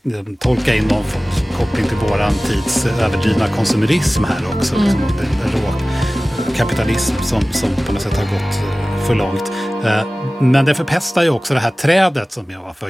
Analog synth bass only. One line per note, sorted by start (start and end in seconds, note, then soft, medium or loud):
0.44 1.11 G1 loud
1.14 2.50 F1 medium
2.67 2.75 C2 soft
2.77 2.96 C2 medium
3.00 3.43 F1 medium
3.46 4.13 G1 loud
4.15 4.82 F1 loud
4.86 6.22 C2 medium
6.39 6.47 A1 soft
6.48 6.68 A1 medium
6.72 7.15 C2 medium
7.18 7.85 F1 medium
7.88 8.02 G1 medium
8.11 9.24 G1 medium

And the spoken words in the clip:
tolka in någon liksom, koppling till våran tids överdrivna konsumerism här också. Mm. Liksom, den rå eh, kapitalism som, som på något sätt har gått eh, för långt. Eh, men det förpestar ju också det här trädet som jag var för.